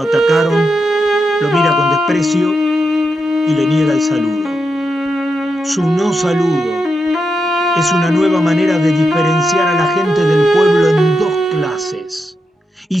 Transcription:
0.05 A#4
0.54 G#4
1.54 F4
2.08 D#4
3.20 D#4
4.44 C#4
5.82 F#4
6.85 D#4
7.14 F4
8.10 D#4
9.11 F4
10.08 G#4
10.98 F#4

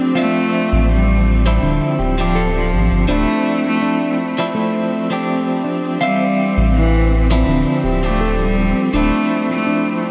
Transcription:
Already playing: F3 C4 D4 G4
0.15 F3 A3 C4 D4 F4 E5
0.72 A1
0.91 G3
1.46 F3 C4 D4 E4
1.62 D1 D3
1.99 D1 G4
2.18 F3 C4 D4 G4
2.35 A4
2.57 F3
2.72 A1
2.91 G1
3.08 D1 F3 A3 C4 D4 E4
3.66 A3
3.81 D4
4.38 F3 C4 D4 E4
4.55 A3
5.10 F3 C4 D4 G4
5.64 D4
6.01 E3 G3 C4 D4 E5 F5
6.57 A1
6.76 E3
7.31 F3 C4 D4 E4
7.47 D1 D3
7.84 D1 G4
8.03 F3 A3 C4 D4 G4
8.21 A4
8.42 G3
8.93 D1 F3 A3 C4 D4 E4
9.52 A3
9.67 D4

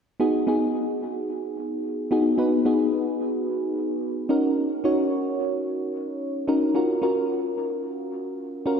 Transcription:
0.20 B3 D#4 F#4 G#4
0.47 B3 D#4 F#4 G#4
2.11 B3 D#4 F#4 G#4
2.38 B3 D#4 F#4 B4
2.65 B3 D#4 F#4 G#4
4.29 C#4 D#4 F#4 A#4
4.84 C#4 D#4 F#4 C#5
6.48 C#4 D#4 F#4 A#4
6.75 C#4 F4 F#4 A#4
7.02 C#4 F4 F#4 A#4
8.66 C#4 F4 F#4 A#4

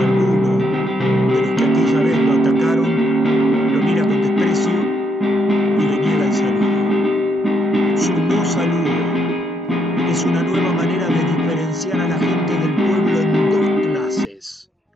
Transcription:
Already playing: C3 D#3 G3 C4 G4
0.60 G3 C4 G4
0.72 D#3 G3 C4 G4
0.86 G3 C4 G4
1.00 C3 D#3 G3 C4 G4
1.27 D#3 G3 C4 G4
1.44 G3 C4 G4
1.56 D#3 A#3 C#4 G4
1.84 D#3 A#3 C#4 G4
2.00 A#3 C#4 G4
2.12 D#3 A#3 C#4 G4
2.55 A#3 C#4 G4
2.84 A#3 C#4 G4
2.96 D#3 A#3 C#4 G4
3.25 D#3 A#3 C#4 G4
3.52 D#3 A#3 C#4 G4
3.68 A#3 C#4 G4
3.80 G#3 C4 D#4 G4
4.08 G#3 C4 D#4 G4
4.36 G#3 C4 D#4 G4
4.65 G#3 C4 D#4 G4
4.80 C4 D#4 G4
5.21 G#3 C4 D#4 G4
5.49 G#3 C4 D#4 G4
5.77 G#3 C4 D#4 G4
5.92 C4 D#4 G4
6.05 G#3 C4 D#4 G4
6.33 G#3 C4 D#4 G4
6.61 G#3 C4 D#4 G4
6.89 G#3 C4 D#4 G4
7.04 C4 D#4 G4
7.44 G#3 C4 D#4 G4
7.73 G#3 C4 D#4 G4
8.01 F3 C4 D#4 G#4
8.16 C4 D#4 G#4
8.29 F3 C4 D#4 G#4
8.57 F3 C4 D#4 G#4
8.85 F3 C4 D#4 G#4
9.13 F3 C4 D#4 G#4
9.29 C4 D#4 G#4
9.69 F3 C4 D#4 G#4
9.97 F3 C4 D#4 G#4
10.25 F3 C4 D#4 G#4
10.40 C4 D#4 G#4
10.53 F3 C4 D#4 G#4
10.82 F3 C4 D#4 G#4
11.09 F3 C4 D#4 G#4
11.37 F3 C4 D#4 G#4
11.52 C4 D#4 G#4
11.93 F3 C4 D#4 G#4
12.21 F3 C4 D#4 G#4
12.49 F3 C4 D#4 G#4
12.64 C4 D#4 G#4
12.77 G#3 C4 D#4 G4
13.05 G#3 C4 D#4 G4
13.33 G#3 C4 D#4 G4
13.60 G#3 C4 D#4 G4
13.76 C4 D#4 G4
14.17 G#3 C4 D#4 G4

